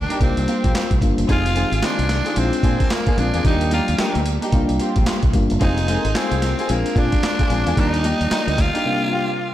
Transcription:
Already playing: fm electric piano G3 A#3 D4 F4, tenor saxophone D4
0.10 string section A#3 D4 D#4 G4, closed hi-hat
0.21 fingered electric bass C2, fm electric piano G3 A#3 D4 F4, tenor saxophone C4, kick, closed hi-hat
0.37 fingered electric bass C2, closed hi-hat
0.47 string section A#3 C4 F4 G4, closed hi-hat
0.64 fingered electric bass A#1, kick, closed hi-hat
0.75 snare, clap, closed hi-hat
0.91 fingered electric bass C2, kick, closed hi-hat
1.02 fingered electric bass G1, fm electric piano G3 A#3 D4 F4, kick, closed hi-hat
1.18 fingered electric bass F#1, closed hi-hat
1.28 fingered electric bass F1, fm electric piano G#3 C4 D#4 G4, string section C4 D#4 F4 G#4, tenor saxophone F4, kick, closed hi-hat
1.46 closed hi-hat
1.55 fm electric piano D#3 G#3 C4 G4, string section C4 D#4 F4 G#4, closed hi-hat
1.72 fingered electric bass G#1, closed hi-hat
1.82 string section C4 D#4 F4 G#4, tenor saxophone D4, snare, clap, closed hi-hat
1.99 fingered electric bass C2, closed hi-hat
2.09 snare, closed hi-hat
2.25 string section C4 D#4 F4 G#4, closed hi-hat
2.36 fingered electric bass A#1, fm electric piano G#3 C4 D4 E4, tenor saxophone C4, closed hi-hat
2.45 fm electric piano F4
2.53 closed hi-hat
2.63 fingered electric bass A#2, string section A#3 D4 F4 G#4, kick, closed hi-hat
2.80 kick, closed hi-hat
2.90 tenor saxophone A#3, snare, clap, closed hi-hat
3.07 string section A#3 D4 F4 G#4, kick, closed hi-hat
3.17 fingered electric bass A#1, fm electric piano G#3 C4 D4 F4, tenor saxophone D4, closed hi-hat
3.34 fingered electric bass E2, string section A#3 D4 F4 G#4, closed hi-hat
3.44 fingered electric bass D#2, fm electric piano G3 A#3 D4 F4, string section A#3 D4 D#4 G4, tenor saxophone D#4, kick, closed hi-hat
3.61 closed hi-hat
3.71 fm electric piano F#3 A#3 D4 F4, string section A#3 D4 D#4 G4, tenor saxophone F4, closed hi-hat
3.78 fm electric piano G3
3.88 fingered electric bass D#2, closed hi-hat
3.98 string section A#3 D4 D#4 G4, muted fingered electric bass stroke, snare, clap, closed hi-hat
4.15 fingered electric bass D2, closed hi-hat
4.26 closed hi-hat
4.42 string section A#3 D4 D#4 G4, closed hi-hat
4.52 fingered electric bass C2, fm electric piano G3 A#3 D4 F4, kick, closed hi-hat
4.69 fingered electric bass C2, closed hi-hat
4.79 string section A#3 C4 F4 G4, closed hi-hat
4.96 fingered electric bass A#1, kick, closed hi-hat
5.06 snare, clap, closed hi-hat
5.23 fingered electric bass C2, kick, closed hi-hat
5.33 fingered electric bass G1, fm electric piano G3 A#3 D4 F4, kick, closed hi-hat
5.50 fingered electric bass F#1, closed hi-hat
5.60 fingered electric bass F1, fm electric piano G#3 C4 D#4 G4, string section C4 D#4 F4 G#4, tenor saxophone D#4, kick, closed hi-hat
5.78 closed hi-hat
5.87 fm electric piano G#3 C4 D#4 A4, string section C4 D#4 F4 G#4, closed hi-hat
5.96 fm electric piano A#4
6.05 fingered electric bass G#1, closed hi-hat
6.14 string section C4 D#4 F4 G#4, tenor saxophone C4, muted fingered electric bass stroke, snare, clap, closed hi-hat
6.31 fingered electric bass C2, closed hi-hat
6.42 snare, closed hi-hat
6.58 string section C4 D#4 F4 G#4, closed hi-hat
6.69 fingered electric bass A#1, fm electric piano G#3 C4 D4 F4, tenor saxophone A#3, closed hi-hat
6.86 closed hi-hat
6.96 fingered electric bass A#2, string section A#3 D4 F4 G#4, tenor saxophone D4, kick, closed hi-hat
7.12 kick, closed hi-hat
7.23 snare, clap, closed hi-hat
7.39 string section A#3 D4 F4 G#4, kick, closed hi-hat
7.50 fingered electric bass A#1, fm electric piano G#3 C4 D4 F4, closed hi-hat
7.66 fingered electric bass E2, string section A#3 D4 F4 G#4, closed hi-hat
7.76 fingered electric bass D#2, fm electric piano G3 A#3 D4 F4, string section A#3 D4 D#4 G4, tenor saxophone D#4, kick, closed hi-hat
7.94 closed hi-hat
8.03 fm electric piano G3 A#3 F4 D5, string section A#3 D4 D#4 G4, closed hi-hat
8.21 fingered electric bass D#2, closed hi-hat
8.30 string section A#3 D4 D#4 G4, muted fingered electric bass stroke, snare, clap, closed hi-hat
8.47 fingered electric bass D2, closed hi-hat
8.58 tenor saxophone F4, kick, snare, closed hi-hat
8.74 string section A#3 D4 D#4 G4, closed hi-hat
8.85 fm electric piano C3 G3 A#3 D4 F4
9.12 string section A#3 C4 F4 G4

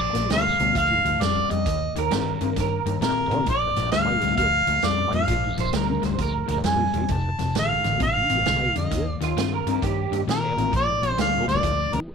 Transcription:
Already playing: overdriven electric guitar A#2 F3, harmonica D5
0.14 fingered electric bass A#1, overdriven electric guitar A#2 F3, snare, closed hi-hat
0.30 fingered electric bass D2, overdriven electric guitar A#2 G3, harmonica F5, snare, closed hi-hat
0.60 fingered electric bass D2, overdriven electric guitar A#2 G3, closed hi-hat
0.75 fingered electric bass D2, overdriven electric guitar A#2 F3, harmonica F5, kick, closed hi-hat
1.05 fingered electric bass D2, overdriven electric guitar A#2 F3, closed hi-hat
1.21 fingered electric bass F2, overdriven electric guitar A#2 G3, harmonica D5, snare, closed hi-hat
1.50 fingered electric bass F2, overdriven electric guitar A#2 G3, harmonica D#5, closed hi-hat
1.66 fingered electric bass D#2, overdriven electric guitar D#3 A#3, kick, closed hi-hat
1.96 fingered electric bass D#2, overdriven electric guitar D#3 A#3, clean electric guitar A#4, closed hi-hat
2.11 fingered electric bass G2, overdriven electric guitar D#3 C4, snare, closed hi-hat
2.41 fingered electric bass G2, overdriven electric guitar D#3 C4, closed hi-hat
2.56 fingered electric bass G2, overdriven electric guitar D#3 A#3, clean electric guitar A#4, kick, snare, closed hi-hat
2.86 fingered electric bass G2, overdriven electric guitar D#3 A#3, closed hi-hat
3.01 fingered electric bass A#2, overdriven electric guitar D#3 C4, harmonica A#4, snare, closed hi-hat
3.31 fingered electric bass A#2, overdriven electric guitar D#3 C4, closed hi-hat
3.46 fingered electric bass A#1, overdriven electric guitar A#2 F3, harmonica D5, kick, closed hi-hat
3.76 fingered electric bass A#1, overdriven electric guitar A#2 F3, snare, closed hi-hat
3.92 fingered electric bass D2, overdriven electric guitar A#2 G3, harmonica F5, snare, closed hi-hat
4.21 fingered electric bass D2, overdriven electric guitar A#2 G3, closed hi-hat
4.37 fingered electric bass D2, overdriven electric guitar A#2 F3, harmonica F5, kick, closed hi-hat
4.67 fingered electric bass D2, overdriven electric guitar A#2 F3, closed hi-hat
4.82 fingered electric bass F2, overdriven electric guitar A#2 G3, harmonica D5, snare, closed hi-hat
5.12 fingered electric bass F2, overdriven electric guitar A#2 G3, harmonica F5, closed hi-hat
5.28 fingered electric bass A#1, overdriven electric guitar A#2 F3, kick, closed hi-hat
5.57 fingered electric bass A#1, overdriven electric guitar A#2 F3, clean electric guitar C5, snare, closed hi-hat
5.73 fingered electric bass D2, overdriven electric guitar A#2 G3, clean electric guitar A#4, snare, closed hi-hat
6.02 fingered electric bass D2, overdriven electric guitar A#2 G3, clean electric guitar C5, snare, closed hi-hat
6.18 fingered electric bass D2, overdriven electric guitar A#2 F3, clean electric guitar A#4, kick, snare, closed hi-hat
6.48 fingered electric bass D2, overdriven electric guitar A#2 F3, closed hi-hat
6.64 fingered electric bass F2, overdriven electric guitar A#2 G3, harmonica G#5, snare, closed hi-hat
6.94 fingered electric bass E1, overdriven electric guitar A#2 G3, closed hi-hat
7.08 fingered electric bass F1, overdriven electric guitar F2 C3, harmonica A5, kick, closed hi-hat
7.39 fingered electric bass F1, overdriven electric guitar F2 C3, snare, closed hi-hat
7.55 fingered electric bass A1, overdriven electric guitar F2 D3, snare, closed hi-hat
7.59 harmonica F5
7.84 fingered electric bass A1, overdriven electric guitar F2 D3, snare, closed hi-hat
8.00 fingered electric bass A1, overdriven electric guitar F2 C3, harmonica F5, kick, closed hi-hat
8.30 fingered electric bass A1, overdriven electric guitar F2 C3, closed hi-hat
8.46 fingered electric bass C2, overdriven electric guitar F2 D3, snare, closed hi-hat
8.75 fingered electric bass F2, overdriven electric guitar F2 D3, harmonica D#5, closed hi-hat
8.91 fingered electric bass D#2, overdriven electric guitar D#3 A#3, kick, closed hi-hat
9.09 harmonica D5
9.21 fingered electric bass D#2, overdriven electric guitar D#3 A#3, clean electric guitar F4, snare, closed hi-hat
9.37 fingered electric bass G2, overdriven electric guitar D#3 C4, snare, closed hi-hat
9.54 clean electric guitar A#4
9.66 fingered electric bass G2, overdriven electric guitar D#3 C4, closed hi-hat
9.82 fingered electric bass G2, overdriven electric guitar D#3 A#3, clean electric guitar G4, kick, closed hi-hat
10.11 fingered electric bass G2, overdriven electric guitar D#3 A#3, closed hi-hat
10.27 fingered electric bass A#2, overdriven electric guitar D#3 C4, harmonica A#4, snare, closed hi-hat
10.56 fingered electric bass A1, overdriven electric guitar D#3 C4, closed hi-hat
10.73 fingered electric bass A#1, overdriven electric guitar A#2 F3, harmonica D5, kick, closed hi-hat
11.02 fingered electric bass A#1, overdriven electric guitar A#2 F3, closed hi-hat
11.17 fingered electric bass D2, overdriven electric guitar A#2 G3, harmonica F5, snare, closed hi-hat
11.48 fingered electric bass D2, overdriven electric guitar A#2 G3, harmonica D5, snare, closed hi-hat
11.63 fingered electric bass D2, overdriven electric guitar A#2 F3, kick, closed hi-hat
11.93 fingered electric bass D2, overdriven electric guitar A#2 F3, harmonica A#4, closed hi-hat

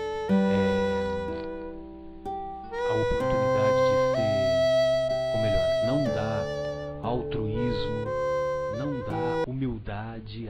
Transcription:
Already playing: nylon-string guitar G2 A3 D4, soprano saxophone A4
0.29 nylon-string guitar G3, soprano saxophone B4
1.28 nylon-string guitar E4
2.25 nylon-string guitar G4
2.71 soprano saxophone B4
3.20 nylon-string guitar C3, soprano saxophone C5
4.14 nylon-string guitar C4, soprano saxophone E5
5.09 nylon-string guitar G4, soprano saxophone E5
6.05 nylon-string guitar D2, soprano saxophone D5
7.03 nylon-string guitar A3
7.53 soprano saxophone B4
8.05 nylon-string guitar F#4, soprano saxophone C5
8.73 soprano saxophone D5
8.84 soprano saxophone C5
8.92 soprano saxophone B4
9.02 soprano saxophone C5
9.10 nylon-string guitar E3 G4, soprano saxophone B4

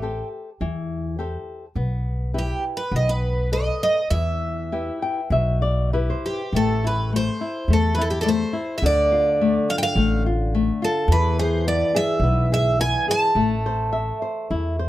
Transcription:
Already playing: upright bass A1, twelve-string acoustic guitar G4
0.02 nylon-string guitar G4 A4 C5
0.61 upright bass E2, nylon-string guitar E3
1.19 nylon-string guitar G4 A4 C5
1.76 upright bass B1, nylon-string guitar B3
2.34 nylon-string guitar E4 G4 B4
2.38 twelve-string acoustic guitar G4
2.77 twelve-string acoustic guitar B4
2.92 upright bass B1, nylon-string guitar B3
2.96 twelve-string acoustic guitar D#5
3.09 twelve-string acoustic guitar B4
3.52 nylon-string guitar A4 B4 D#5, twelve-string acoustic guitar D#5
3.83 twelve-string acoustic guitar D#5
4.11 upright bass E2, nylon-string guitar E3, twelve-string acoustic guitar E5
4.72 nylon-string guitar E4 G4 B4
5.02 nylon-string guitar G5
5.30 upright bass B1, nylon-string guitar B2 E5
5.62 nylon-string guitar D5
5.93 nylon-string guitar E4 G4 B4
6.10 nylon-string guitar C5
6.26 twelve-string acoustic guitar G4
6.53 upright bass A1, nylon-string guitar A3, twelve-string acoustic guitar A4
6.84 nylon-string guitar E4, twelve-string acoustic guitar B4
7.13 nylon-string guitar A3, twelve-string acoustic guitar C5
7.41 nylon-string guitar E4
7.68 upright bass E2, nylon-string guitar A3
7.73 twelve-string acoustic guitar A4
7.95 nylon-string guitar E4, twelve-string acoustic guitar B4
8.01 twelve-string acoustic guitar A4
8.10 twelve-string acoustic guitar G4
8.21 twelve-string acoustic guitar A4 D5
8.26 nylon-string guitar A3, twelve-string acoustic guitar C5
8.53 nylon-string guitar E4
8.78 twelve-string acoustic guitar E5
8.82 upright bass D2, nylon-string guitar D3
8.86 twelve-string acoustic guitar D5
9.12 nylon-string guitar F4
9.41 nylon-string guitar A3
9.70 nylon-string guitar F4, twelve-string acoustic guitar F5
9.78 twelve-string acoustic guitar G5
9.83 twelve-string acoustic guitar F5
9.96 upright bass A1, nylon-string guitar A3
10.26 nylon-string guitar F4
10.55 nylon-string guitar A3
10.82 nylon-string guitar F4, twelve-string acoustic guitar A4
11.08 upright bass E2, nylon-string guitar E3
11.12 twelve-string acoustic guitar B4
11.39 nylon-string guitar G#4, twelve-string acoustic guitar C5
11.67 nylon-string guitar B3, twelve-string acoustic guitar D5
11.95 nylon-string guitar G#4, twelve-string acoustic guitar E5
12.20 upright bass B1, nylon-string guitar B3
12.52 nylon-string guitar G#4, twelve-string acoustic guitar E5
12.80 nylon-string guitar B3, twelve-string acoustic guitar G#5
13.08 nylon-string guitar G#4, twelve-string acoustic guitar A5
13.35 upright bass A1, nylon-string guitar A3
13.66 nylon-string guitar C5
13.93 nylon-string guitar E5
14.22 nylon-string guitar C5
14.51 upright bass E2, nylon-string guitar E4, twelve-string acoustic guitar G#5
14.79 nylon-string guitar C5

